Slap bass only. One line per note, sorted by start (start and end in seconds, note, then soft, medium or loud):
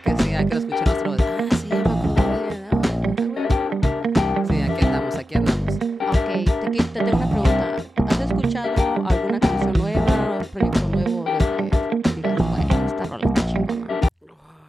0.07 0.17 A#1 loud
0.20 0.46 G1 medium
1.85 2.01 A#1 loud
2.05 2.15 C#2 medium
2.18 2.33 C2 loud
2.72 2.85 C2 loud
2.85 3.10 A#1 loud
4.17 4.32 C2 loud
4.49 4.65 C#2 medium
4.82 4.97 C2 loud
5.34 5.48 A#1 loud
5.48 5.73 G1 medium
7.12 7.28 A#1 medium
7.33 7.46 C#2 medium
7.46 7.61 C2 loud
7.99 8.09 C2 medium
8.12 8.37 A#1 medium
9.44 9.69 C2 loud
9.96 10.06 A#1 medium
10.08 10.24 C2 loud
10.62 10.72 A#1 loud
10.75 11.01 G1 loud
12.39 12.54 A#1 loud
12.59 12.69 C#2 medium
12.71 12.87 C2 loud
13.25 13.37 C2 medium
13.37 13.63 A#1 loud